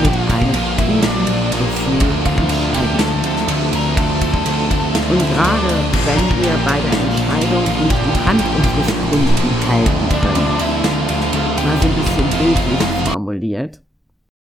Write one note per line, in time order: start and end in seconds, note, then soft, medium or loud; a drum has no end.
0.00 0.77 A#3 medium
0.00 1.02 D4 medium
0.04 0.49 A#1 loud
0.04 0.53 A#2 loud
0.04 0.54 A#2 loud
0.04 0.53 D3 loud
0.04 0.53 F3 medium
0.04 0.31 F3 loud
0.04 0.30 G3 loud
0.04 0.28 A#3 loud
0.04 0.30 D4 loud
0.04 0.78 F4 loud
0.04 0.29 F4 loud
0.04 kick loud
0.04 ride loud
0.29 0.54 F3 medium
0.29 0.53 G3 medium
0.29 0.55 A#3 medium
0.29 0.55 D4 medium
0.29 0.55 F4 medium
0.29 kick medium
0.29 ride medium
0.42 kick medium
0.53 0.76 A#1 loud
0.53 1.50 A#2 loud
0.53 1.03 D3 medium
0.53 1.27 F3 medium
0.53 1.29 F3 loud
0.53 0.79 G3 medium
0.53 1.26 A#3 loud
0.53 0.79 D4 medium
0.53 0.78 F4 medium
0.53 ride loud
0.78 1.00 A#1 medium
0.78 1.50 A#2 medium
0.78 1.52 F3 medium
0.78 1.03 G3 medium
0.78 1.50 A#3 medium
0.78 1.51 A#3 medium
0.78 1.05 D4 medium
0.78 1.03 E4 loud
0.78 1.05 F4 medium
0.78 kick medium
0.78 ride medium
1.02 1.25 A#1 loud
1.02 1.52 A#2 medium
1.02 1.51 D3 loud
1.02 1.29 G3 loud
1.02 1.76 D4 medium
1.02 1.48 D4 loud
1.02 1.28 D4 loud
1.02 1.27 F4 loud
1.02 snare loud
1.02 ride loud
1.27 1.50 A#1 loud
1.27 2.01 F3 medium
1.27 1.52 F3 medium
1.27 1.52 G3 medium
1.27 1.52 A#3 medium
1.27 1.53 D4 medium
1.27 1.54 F4 medium
1.27 ride medium
1.51 1.96 A#1 loud
1.51 1.99 A#2 medium
1.51 1.99 D3 medium
1.51 1.78 F3 medium
1.51 2.00 G3 medium
1.51 2.01 A#3 medium
1.51 1.75 A#3 medium
1.51 1.87 A#3 medium
1.51 2.01 D4 medium
1.51 2.02 F4 medium
1.51 ride loud
1.76 2.02 F3 medium
1.76 2.00 A#3 medium
1.76 2.99 D4 medium
1.76 ride medium
2.00 2.23 D2 loud
2.00 2.49 D3 loud
2.00 2.49 F3 medium
2.00 2.27 A3 loud
2.00 2.27 A3 medium
2.00 2.26 C4 loud
2.00 2.25 D4 loud
2.00 2.25 F4 loud
2.00 kick loud
2.00 ride loud
2.25 2.48 D2 loud
2.25 2.50 A3 medium
2.25 2.51 C4 medium
2.25 2.51 D4 medium
2.25 2.52 F4 medium
2.25 2.48 F4 medium
2.25 kick medium
2.25 ride medium
2.38 kick medium
2.49 2.72 D2 loud
2.49 2.99 D3 medium
2.49 3.46 D3 medium
2.49 3.24 F3 medium
2.49 2.76 A3 medium
2.49 3.25 A3 loud
2.49 2.75 C4 medium
2.49 3.23 D4 loud
2.49 2.74 F4 medium
2.49 ride loud
2.73 2.97 D2 medium
2.73 3.46 D3 medium
2.73 3.46 A3 medium
2.73 3.47 A3 medium
2.73 3.00 A3 medium
2.73 3.00 C4 medium
2.73 3.50 D4 medium
2.73 3.02 F4 medium
2.73 3.00 G4 loud
2.73 ride medium
2.99 3.21 D2 loud
2.99 3.47 D3 loud
2.99 3.24 A3 loud
2.99 3.71 C4 medium
2.99 3.23 C4 loud
2.99 3.23 F4 loud
2.99 3.45 A4 loud
2.99 snare loud
2.99 ride loud
3.24 3.46 D2 medium
3.24 3.97 F3 medium
3.24 3.48 A3 medium
3.24 3.47 A3 medium
3.24 3.49 C4 medium
3.24 3.49 D4 medium
3.24 3.50 F4 medium
3.24 ride medium
3.36 snare soft
3.47 3.70 D2 loud
3.47 3.95 D3 medium
3.47 3.97 D3 medium
3.47 4.69 A3 medium
3.47 3.74 A3 medium
3.47 3.97 A3 medium
3.47 3.98 C4 medium
3.47 3.73 D4 medium
3.47 3.99 F4 medium
3.47 ride loud
3.72 3.95 D2 loud
3.72 3.96 A3 medium
3.72 4.94 C4 medium
3.72 3.98 D4 medium
3.72 3.98 A#4 loud
3.72 ride medium
3.96 4.41 D2 loud
3.96 4.44 D3 loud
3.96 4.46 F3 medium
3.96 4.22 A3 loud
3.96 4.23 A3 loud
3.96 4.22 C4 loud
3.96 4.21 D4 loud
3.96 4.22 F4 loud
3.96 4.99 A4 loud
3.96 kick loud
3.96 ride loud
4.21 4.46 A3 medium
4.21 4.45 A3 medium
4.21 4.46 C4 medium
4.21 4.47 D4 medium
4.21 4.47 F4 medium
4.21 kick medium
4.21 ride medium
4.34 kick medium
4.45 4.68 D2 medium
4.45 4.94 D3 medium
4.45 5.43 D3 medium
4.45 5.19 F3 medium
4.45 4.72 A3 medium
4.45 5.21 A3 loud
4.45 4.71 C4 medium
4.45 5.20 D4 loud
4.45 4.71 F4 medium
4.45 ride loud
4.70 4.93 D2 medium
4.70 5.42 D3 medium
4.70 5.43 A3 medium
4.70 4.94 A3 medium
4.70 4.96 C4 medium
4.70 5.46 D4 medium
4.70 4.97 F4 medium
4.70 kick medium
4.70 ride medium
4.95 5.18 D2 medium
4.95 5.42 D3 medium
4.95 5.21 A3 loud
4.95 5.68 C4 medium
4.95 5.20 C4 loud
4.95 5.20 F4 loud
4.95 5.19 F4 loud
4.95 snare loud
4.95 ride loud
5.19 5.42 D2 medium
5.19 5.94 F3 medium
5.19 5.43 A3 medium
5.19 5.45 A3 medium
5.19 5.44 C4 medium
5.19 5.46 D4 medium
5.19 5.46 E4 medium
5.19 5.45 F4 medium
5.19 ride medium
5.33 snare soft
5.44 5.94 D2 loud
5.44 5.92 D3 medium
5.44 5.92 A3 medium
5.44 5.94 A3 medium
5.44 5.70 A3 medium
5.44 5.93 C4 medium
5.44 5.79 D4 medium
5.44 5.68 D4 medium
5.44 5.94 F4 medium
5.44 ride loud
5.69 5.93 A3 medium
5.69 5.94 C4 medium
5.69 5.95 D4 medium
5.69 ride medium
5.92 6.16 A#1 medium
5.92 6.91 A#2 loud
5.92 6.42 A#2 loud
5.92 6.41 D3 loud
5.92 6.42 F3 medium
5.92 6.19 F3 loud
5.92 6.19 G3 loud
5.92 6.17 A#3 loud
5.92 6.18 D4 loud
5.92 6.17 F4 loud
5.92 kick loud
5.92 crash loud
6.17 6.41 A#1 medium
6.17 6.43 F3 medium
6.17 6.43 G3 medium
6.17 6.44 A#3 medium
6.17 6.43 D4 medium
6.17 6.44 F4 medium
6.17 6.43 A#4 loud
6.17 kick medium
6.17 ride medium
6.31 kick loud
6.42 6.65 A#1 medium
6.42 7.40 A#2 loud
6.42 6.91 D3 medium
6.42 7.16 F3 medium
6.42 7.18 F3 loud
6.42 6.70 G3 medium
6.42 7.16 A#3 loud
6.42 6.68 D4 medium
6.42 6.67 F4 medium
6.42 6.66 G4 loud
6.42 ride loud
6.66 6.89 A#1 medium
6.66 7.39 A#2 medium
6.66 7.42 F3 medium
6.66 6.92 G3 medium
6.66 7.39 A#3 medium
6.66 7.40 A#3 medium
6.66 6.93 D4 medium
6.66 6.91 F4 medium
6.66 6.94 F4 medium
6.66 ride medium
6.92 7.14 A#1 loud
6.92 7.41 A#2 loud
6.92 7.40 D3 loud
6.92 7.18 G3 loud
6.92 7.65 D4 medium
6.92 7.17 D4 loud
6.92 7.91 F4 loud
6.92 7.16 F4 loud
6.92 snare loud
6.92 ride loud
7.17 7.39 A#1 loud
7.17 7.90 F3 medium
7.17 7.41 F3 medium
7.17 7.40 G3 medium
7.17 7.42 A#3 medium
7.17 7.42 D4 medium
7.17 7.43 F4 medium
7.17 ride medium
7.29 snare soft
7.41 7.63 A#1 medium
7.41 7.89 A#2 medium
7.41 7.89 D3 medium
7.41 7.67 F3 medium
7.41 7.90 G3 medium
7.41 8.63 A#3 medium
7.41 7.64 A#3 medium
7.41 7.91 D4 medium
7.41 7.92 F4 medium
7.41 ride loud
7.66 7.88 A#1 medium
7.66 7.91 F3 medium
7.66 7.91 A#3 medium
7.66 8.88 D4 medium
7.66 ride medium
7.90 8.34 A#1 loud
7.90 8.39 A#2 loud
7.90 8.38 A#2 medium
7.90 8.37 D3 loud
7.90 8.39 F3 medium
7.90 8.17 F3 loud
7.90 8.16 G3 loud
7.90 8.14 A#3 loud
7.90 8.16 D4 loud
7.90 8.15 F4 loud
7.90 8.85 G4 medium
7.90 kick loud
7.90 ride loud
8.15 8.40 F3 medium
8.15 8.38 G3 medium
8.15 8.40 A#3 medium
8.15 8.40 D4 medium
8.15 8.40 F4 medium
8.15 kick medium
8.15 ride medium
8.27 kick medium
8.38 8.61 A#1 medium
8.38 9.36 A#2 loud
8.38 8.87 D3 medium
8.38 9.13 F3 medium
8.38 9.14 F3 medium
8.38 8.64 G3 medium
8.38 9.11 A#3 loud
8.38 8.65 D4 medium
8.38 8.63 F4 medium
8.38 ride loud
8.63 8.86 A#1 medium
8.63 9.35 A#2 medium
8.63 9.37 F3 medium
8.63 8.88 G3 medium
8.63 9.35 A#3 medium
8.63 9.36 A#3 medium
8.63 8.88 D4 medium
8.63 8.90 F4 medium
8.63 kick medium
8.63 ride medium
8.87 9.10 A#1 medium
8.87 9.37 A#2 loud
8.87 9.35 D3 loud
8.87 9.12 G3 loud
8.87 9.61 D4 medium
8.87 9.11 D4 loud
8.87 9.11 F4 loud
8.87 snare loud
8.87 ride loud
9.11 9.35 A#1 loud
9.11 9.86 F3 medium
9.11 9.37 F3 medium
9.11 9.36 G3 medium
9.11 9.37 A#3 medium
9.11 9.37 D4 medium
9.11 9.38 F4 medium
9.11 ride medium
9.26 snare soft
9.37 9.86 A#1 medium
9.37 9.85 A#2 medium
9.37 9.83 D3 medium
9.37 9.63 F3 medium
9.37 9.85 G3 medium
9.37 9.86 A#3 medium
9.37 9.60 A#3 medium
9.37 9.85 D4 medium
9.37 9.86 F4 loud
9.37 ride loud
9.61 9.86 F3 medium
9.61 9.84 A#3 medium
9.61 9.86 D4 medium
9.61 ride medium
9.85 10.08 D2 loud
9.85 10.31 D3 loud
9.85 10.33 D3 loud
9.85 10.35 F3 medium
9.85 10.11 A3 loud
9.85 10.10 C4 loud
9.85 10.09 D4 loud
9.85 10.09 F4 loud
9.85 kick loud
9.85 ride loud
10.09 10.33 D2 medium
10.09 10.33 A3 medium
10.09 10.35 A3 medium
10.09 10.34 C4 medium
10.09 10.35 D4 medium
10.09 10.34 F4 medium
10.09 kick medium
10.09 ride medium
10.14 10.37 D4 medium
10.23 kick medium
10.32 10.57 D2 loud
10.32 10.81 D3 medium
10.32 11.31 D3 medium
10.32 10.59 F3 medium
10.32 10.60 A3 medium
10.32 11.09 A3 loud
10.32 10.59 C4 medium
10.32 11.07 D4 loud
10.32 10.58 F4 medium
10.32 ride loud
10.38 10.62 D4 medium
10.58 10.82 D2 loud
10.58 11.31 D3 medium
10.58 11.08 F3 medium
10.58 11.32 A3 medium
10.58 10.82 A3 medium
10.58 10.83 C4 medium
10.58 11.31 D4 medium
10.58 10.85 E4 loud
10.58 10.84 F4 medium
10.58 ride medium
10.82 11.06 D2 loud
10.82 11.30 D3 loud
10.82 11.09 A3 loud
10.82 11.56 A3 medium
10.82 11.07 C4 loud
10.82 11.07 F4 loud
10.82 11.58 F4 loud
10.82 snare loud
10.82 ride loud
11.07 11.31 D2 loud
11.07 11.33 F3 medium
11.07 11.31 A3 medium
11.07 11.32 A3 medium
11.07 11.32 C4 medium
11.07 11.33 D4 medium
11.07 11.33 F4 medium
11.07 ride medium
11.21 snare soft
11.31 11.55 D2 medium
11.31 11.80 D3 medium
11.31 12.32 F3 medium
11.31 11.80 A3 medium
11.31 11.58 A3 medium
11.31 11.81 C4 medium
11.31 11.56 D4 medium
11.31 11.83 F4 medium
11.31 ride loud
11.57 11.80 D2 loud
11.57 11.82 A3 medium
11.57 11.81 A3 medium
11.57 11.81 D4 medium
11.57 11.83 G4 loud
11.57 ride medium
11.81 12.26 F1 loud
11.81 12.29 F2 loud
11.81 12.06 C3 loud
11.81 12.29 F3 loud
11.81 12.05 F3 loud
11.81 12.06 A3 loud
11.81 12.05 C4 loud
11.81 12.05 E4 loud
11.81 13.14 F4 loud
11.81 kick loud
11.81 ride loud
12.06 12.30 C3 medium
12.06 12.30 F3 medium
12.06 12.30 A3 medium
12.06 12.31 C4 medium
12.06 12.31 E4 medium
12.06 kick medium
12.06 ride medium
12.19 kick medium
12.30 12.53 F1 loud
12.30 13.14 F2 medium
12.30 13.05 C3 loud
12.30 12.79 F3 medium
12.30 13.03 F3 loud
12.30 12.56 A3 medium
12.30 12.55 C4 medium
12.30 12.54 E4 medium
12.30 ride loud
12.54 12.78 F1 medium
12.54 13.14 F2 medium
12.54 13.14 C3 medium
12.54 13.14 F3 medium
12.54 12.79 A3 medium
12.54 12.80 C4 medium
12.54 12.81 E4 medium
12.54 kick medium
12.54 ride medium
12.80 13.02 F1 loud
12.80 13.14 F3 medium
12.80 13.14 A3 medium
12.80 13.06 A3 loud
12.80 13.04 C4 loud
12.80 13.03 E4 loud
12.80 snare loud
12.80 ride loud
13.04 13.14 F1 medium
13.04 13.14 C3 medium
13.04 13.14 F3 medium
13.04 13.14 A3 medium
13.04 13.14 C4 medium
13.04 13.14 E4 medium
13.04 13.14 C5 medium
13.04 ride medium